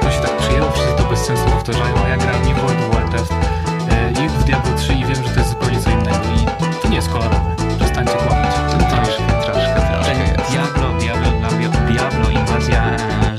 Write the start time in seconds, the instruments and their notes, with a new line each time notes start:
0.01 fingered electric bass D2, clean electric guitar A3 D4 F#4 D5, kick, cross-stick, closed hi-hat, low agogo, maracas
0.06 tenor saxophone A3
0.26 clean electric guitar A3 D4 B4, cross-stick, closed hi-hat, low agogo, maracas
0.30 clean electric guitar F#4
0.38 fingered electric bass D2, clean electric guitar D4 F#4 A4, closed hi-hat, maracas
0.42 tenor saxophone A3, clean electric guitar C#5
0.49 kick, closed hi-hat, maracas
0.62 clean electric guitar B4, cross-stick, low agogo
0.74 fingered electric bass D2, clean electric guitar A3 D4 F#4 A4, closed hi-hat, maracas
0.79 tenor saxophone B3, clean electric guitar D5
0.87 closed hi-hat, maracas
0.97 fingered electric bass A1, clean electric guitar F#4, kick, cross-stick, closed hi-hat, low agogo, maracas
1.02 tenor saxophone F#3, clean electric guitar B4
1.11 clean electric guitar D4 F#4 A4
1.23 tenor saxophone F#3, closed hi-hat, maracas
1.28 clean electric guitar A4
1.35 fingered electric bass A1, clean electric guitar D4 F#4, closed hi-hat
1.47 tenor saxophone F#3, muted clean electric guitar stroke, kick, cross-stick, closed hi-hat, low agogo, maracas
1.51 clean electric guitar A4
1.71 fingered electric bass D2, tenor saxophone G3, clean electric guitar A3 D4 F#4 B4, muted clean electric guitar stroke, closed hi-hat, maracas
1.84 clean electric guitar A4, closed hi-hat, maracas
1.95 fingered electric bass E2, clean electric guitar B3 D4 G4 B4, kick, cross-stick, closed hi-hat, low agogo, maracas
2.19 clean electric guitar B3 D4 G4 D5, cross-stick, closed hi-hat, low agogo, maracas
2.33 fingered electric bass E2, clean electric guitar D4 G4 A4, closed hi-hat, maracas
2.43 kick, closed hi-hat, maracas
2.55 clean electric guitar B4, cross-stick, low agogo
2.68 fingered electric bass E3, clean electric guitar B3 D4 G4 B4, closed hi-hat, maracas
2.81 closed hi-hat, maracas
2.91 fingered electric bass E2, clean electric guitar E3 B3 E4, kick, cross-stick, closed hi-hat, low agogo, maracas
2.96 clean electric guitar A4
3.04 clean electric guitar B3 E4 B4
3.18 closed hi-hat, maracas
3.30 fingered electric bass E2, clean electric guitar B3 E4 A4, closed hi-hat
3.41 clean electric guitar A4, kick, cross-stick, closed hi-hat, low agogo, maracas
3.64 clean electric guitar E3 B3 E4 A4, fingered electric bass E3, closed hi-hat, maracas
3.79 clean electric guitar F#4, closed hi-hat, maracas
3.90 fingered electric bass D2, clean electric guitar F#3 A3 D4 F#4, kick, cross-stick, closed hi-hat, low agogo, maracas
4.14 clean electric guitar A3 D4 B4, muted clean electric guitar stroke, cross-stick, closed hi-hat, low agogo, maracas
4.26 fingered electric bass D2, clean electric guitar A3 D4 A4, closed hi-hat, maracas
4.39 kick, closed hi-hat, maracas
4.53 clean electric guitar B4, cross-stick, low agogo
4.64 fingered electric bass D2, clean electric guitar F#3 A3 D4 A4, closed hi-hat, maracas
4.77 closed hi-hat, maracas
4.89 fingered electric bass A1, clean electric guitar F#4, kick, cross-stick, closed hi-hat, low agogo, maracas
5.01 clean electric guitar A3 D4 A4
5.14 closed hi-hat, maracas
5.26 fingered electric bass A1, clean electric guitar A3 D4, muted clean electric guitar stroke, closed hi-hat
5.38 clean electric guitar A4, kick, cross-stick, closed hi-hat, low agogo, maracas
5.61 fingered electric bass A1, clean electric guitar F#3 A3 D4 G4, closed hi-hat, maracas
5.73 clean electric guitar A4, closed hi-hat, maracas
5.86 fingered electric bass E2, clean electric guitar E3 B3 D4 G4 B4, kick, cross-stick, closed hi-hat, low agogo, maracas
6.10 clean electric guitar E3 B3 D4 D5, cross-stick, closed hi-hat, low agogo, maracas
6.14 clean electric guitar G4
6.23 fingered electric bass E2, clean electric guitar B3 D4 G4 A4, closed hi-hat, maracas
6.35 kick, closed hi-hat, maracas
6.47 cross-stick, low agogo
6.59 fingered electric bass E3, clean electric guitar E3 B3 B4, closed hi-hat, maracas
6.64 clean electric guitar D4 G4
6.72 closed hi-hat
6.84 fingered electric bass E2, clean electric guitar E3 B3 E4 A4, kick, cross-stick, closed hi-hat, low agogo, maracas
6.99 clean electric guitar B3 E4 B4
7.08 closed hi-hat
7.20 fingered electric bass E2, clean electric guitar E4 A4, closed hi-hat, maracas
7.25 clean electric guitar B3
7.32 clean electric guitar A4, kick, cross-stick, closed hi-hat, low agogo, maracas
7.58 fingered electric bass A1, clean electric guitar E3 B3 E4 A4, closed hi-hat, maracas
7.70 clean electric guitar F#4, closed hi-hat, maracas
7.81 fingered electric bass D2, clean electric guitar A3 D4 F#4, transistor combo organ F#5 A5 D6, kick, cross-stick, closed hi-hat, low agogo, maracas
7.85 clean electric guitar F#4
8.06 clean electric guitar A3 D4 F#4 B4 D5, tenor saxophone B3, cross-stick, closed hi-hat, low agogo, maracas
8.18 fingered electric bass D2, clean electric guitar D4 F#4, closed hi-hat, maracas
8.22 clean electric guitar A4
8.30 clean electric guitar F#5, kick, closed hi-hat, maracas
8.35 tenor saxophone D4
8.44 clean electric guitar B4, cross-stick, low agogo
8.55 fingered electric bass D2, clean electric guitar A3 D4 F#4 A4, closed hi-hat, maracas
8.67 closed hi-hat, maracas
8.80 fingered electric bass A1, clean electric guitar F#4 F#5, kick, cross-stick, closed hi-hat, low agogo, maracas
8.84 tenor saxophone D4
8.93 clean electric guitar D4 F#4 A4
9.04 tenor saxophone A3, clean electric guitar C#5, closed hi-hat, maracas
9.16 fingered electric bass A1, clean electric guitar F#4, closed hi-hat
9.20 clean electric guitar D4
9.29 clean electric guitar A4 D5, kick, cross-stick, closed hi-hat, low agogo, maracas
9.33 tenor saxophone A3
9.53 fingered electric bass A1, clean electric guitar A3 D4 G4 E5, closed hi-hat
9.58 tenor saxophone B3, clean electric guitar F#4
9.65 clean electric guitar A4, closed hi-hat, maracas
9.77 fingered electric bass E2, clean electric guitar B3 D4, transistor combo organ E5, kick, cross-stick, closed hi-hat, low agogo, maracas
9.81 clean electric guitar G4 B4, transistor combo organ G5
10.02 clean electric guitar B3 G4 D5, cross-stick, closed hi-hat, low agogo, maracas
10.14 fingered electric bass E2, clean electric guitar G4 A4, closed hi-hat, maracas
10.18 clean electric guitar D4
10.25 kick, closed hi-hat, maracas
10.38 clean electric guitar B4, cross-stick, low agogo
10.50 fingered electric bass E3, clean electric guitar B3 D4 G4 B4, closed hi-hat, maracas
10.64 closed hi-hat, maracas
10.75 fingered electric bass E2, clean electric guitar E3 B3 E4 A4, transistor combo organ B5, kick, cross-stick, closed hi-hat, low agogo, maracas
10.79 transistor combo organ A5
10.88 clean electric guitar B3 E4 B4
11.00 closed hi-hat, maracas
11.13 fingered electric bass E2, clean electric guitar B3 E4 A4, closed hi-hat
11.23 clean electric guitar A4, kick, cross-stick, closed hi-hat, low agogo, maracas
11.49 fingered electric bass E3, clean electric guitar B3 E4 A4, muted clean electric guitar stroke, closed hi-hat, maracas
11.61 clean electric guitar F#4, closed hi-hat, maracas
11.72 fingered electric bass D2, clean electric guitar F#3 A3 D4 F#4, transistor combo organ F#5 D6, kick, cross-stick, closed hi-hat, low agogo, maracas
11.97 clean electric guitar F#3 A3 D4 B4, cross-stick, closed hi-hat, low agogo, maracas
12.10 fingered electric bass D2, clean electric guitar A3 D4 A4, closed hi-hat, maracas
12.23 kick, closed hi-hat, maracas
12.35 clean electric guitar B4, cross-stick, low agogo
12.47 fingered electric bass D2, clean electric guitar F#3 A3 D4 A4, closed hi-hat, maracas
12.60 closed hi-hat, maracas
12.72 fingered electric bass A1, clean electric guitar F#4, kick, cross-stick, closed hi-hat, low agogo, maracas
12.85 clean electric guitar A3 D4 A4
12.98 closed hi-hat, maracas
13.08 fingered electric bass A1, clean electric guitar A3 D4 F#4, closed hi-hat
13.21 clean electric guitar A4, kick, cross-stick, closed hi-hat, low agogo, maracas